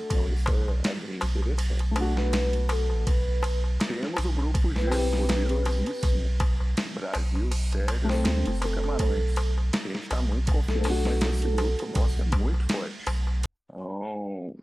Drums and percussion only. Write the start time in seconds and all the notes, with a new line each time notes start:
0.10 kick, ride, darbuka tek
0.46 kick, ride, darbuka tek
0.68 darbuka tek
0.84 snare, ride, darbuka tek
1.21 ride, darbuka tek
1.42 darbuka tek
1.58 ride, darbuka tek
1.79 ride, darbuka tek
1.96 ride, darbuka tek
2.17 snare, darbuka tek
2.33 snare, ride, darbuka tek
2.53 ride
2.69 ride, darbuka tek
2.90 darbuka tek
3.07 kick, ride, darbuka tek
3.43 ride, darbuka tek
3.64 darbuka tek
3.80 snare, ride, darbuka tek
4.03 snare
4.17 ride, darbuka tek
4.39 darbuka tek
4.54 kick, ride, darbuka tek
4.76 snare, darbuka tek
4.91 open hi-hat, darbuka tek
5.13 snare, darbuka tek
5.29 snare, ride, darbuka tek
5.49 ride
5.65 ride, darbuka tek
5.86 ride, darbuka tek
6.03 kick, ride, darbuka tek
6.40 kick, ride, darbuka tek
6.60 darbuka tek
6.77 snare, ride, darbuka tek
7.14 ride, darbuka tek
7.35 darbuka tek
7.51 ride, darbuka tek
7.72 ride, darbuka tek
7.88 ride, darbuka tek
8.09 snare, darbuka tek
8.24 snare, ride, darbuka tek
8.46 ride, darbuka tek
8.62 ride, darbuka tek
8.84 darbuka tek
8.99 kick, ride, darbuka tek
9.36 ride, darbuka tek
9.58 darbuka tek
9.73 snare, ride, darbuka tek
9.95 snare
10.11 ride, darbuka tek
10.32 darbuka tek
10.47 kick, ride, darbuka tek
10.68 snare, darbuka tek
10.84 open hi-hat, darbuka tek
11.05 snare, darbuka tek
11.21 snare, ride, darbuka tek
11.42 ride
11.58 ride, darbuka tek
11.79 ride, darbuka tek
11.95 kick, ride, darbuka tek
12.32 kick, ride, darbuka tek
12.54 darbuka tek
12.69 snare, ride, darbuka tek
13.07 ride, darbuka tek
13.27 darbuka tek